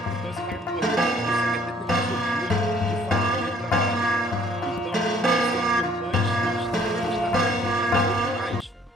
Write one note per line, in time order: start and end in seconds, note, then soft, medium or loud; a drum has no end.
0.00 0.56 F2 medium
0.00 1.17 A#2 medium
0.00 1.77 F3 medium
0.00 0.33 A#3 medium
0.06 tabla tin medium
0.06 tabla ge medium
0.36 0.66 F4 soft
0.36 tabla na soft
0.52 tabla ke medium
0.57 2.98 F2 medium
0.67 0.96 F4 soft
0.67 tabla na medium
0.82 0.97 G#3 medium
0.97 1.70 A#3 medium
1.17 3.58 A#2 medium
1.28 1.57 F4 soft
1.28 tabla tin medium
1.77 2.38 F3 medium
1.89 2.50 A#3 medium
1.89 2.18 F4 soft
1.89 tabla na medium
1.89 tabla ge medium
2.38 4.33 F3 medium
2.50 3.11 G#3 medium
2.50 tabla na medium
2.50 tabla ge medium
2.81 tabla ge medium
2.98 5.52 F2 soft
3.11 3.71 A#3 medium
3.11 3.39 F4 soft
3.11 tabla na medium
3.11 tabla ge medium
3.41 tabla te medium
3.58 3.73 A#2 medium
3.72 6.12 A#2 medium
3.72 4.59 A#3 medium
3.72 tabla na loud
3.72 tabla ge medium
4.02 4.30 F4 soft
4.32 4.92 F3 medium
4.32 4.60 F4 soft
4.32 tabla tin medium
4.32 tabla ge medium
4.62 4.90 F4 soft
4.62 tabla na medium
4.78 tabla ke medium
4.92 6.72 F3 medium
4.92 5.23 G#3 medium
4.92 tabla na medium
5.24 5.79 A#3 medium
5.52 7.89 F2 medium
5.52 5.81 F4 soft
5.52 tabla tin medium
5.83 6.11 F4 soft
5.83 tabla na medium
6.12 8.49 A#2 medium
6.12 6.69 A#3 medium
6.12 tabla na medium
6.12 tabla ge medium
6.43 6.71 F4 soft
6.43 tabla te medium
6.72 7.31 F3 medium
6.72 7.34 G#3 medium
6.72 tabla te medium
6.88 tabla te medium
7.03 7.32 F4 soft
7.03 tabla ke medium
7.18 tabla te medium
7.31 8.60 F3 medium
7.31 7.93 A#3 medium
7.31 tabla na medium
7.31 tabla ge medium
7.63 7.92 F4 soft
7.63 tabla ge medium
7.90 8.60 F2 medium
7.90 tabla na loud
7.90 tabla ge medium
7.94 8.60 A#3 medium
8.23 8.51 F4 soft
8.50 8.60 A#2 medium
8.50 8.60 F4 soft
8.50 tabla tin medium
8.50 tabla ge medium